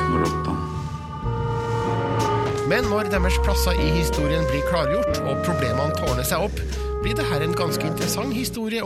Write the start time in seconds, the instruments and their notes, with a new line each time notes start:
Already playing: upright bass D#2, hollow-body jazz guitar D#3 F#3 C#4, muted trumpet F#4
0.25 brush sweep, snare, hi-hat pedal
1.22 upright bass A#1, muted trumpet A#4, brush sweep
1.84 hollow-body jazz guitar F#3 C#4 F4
2.19 muted trumpet G#4, brush sweep, snare, hi-hat pedal
2.83 upright bass G2, snare
3.15 upright bass C2, brush sweep
3.20 muted trumpet A#4
3.77 hollow-body jazz guitar F#3 A#3 D#4
4.13 brush sweep, snare, hi-hat pedal
4.17 muted trumpet C5
4.82 muted trumpet D5
5.07 upright bass F2, hollow-body jazz guitar D#3 A3, brush sweep
5.12 hollow-body jazz guitar C#4, muted trumpet D#5
6.06 upright bass C2, brush sweep, snare, hi-hat pedal
6.71 muted trumpet G#4, snare
7.02 upright bass A#1, brush sweep
7.67 hollow-body jazz guitar F3 G#3 C#4
8.00 brush sweep, snare, hi-hat pedal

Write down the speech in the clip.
som var råttan. Men når deres plasser i historien blir klargjort, og problemene tårner seg opp, blir det her en ganske interessant historie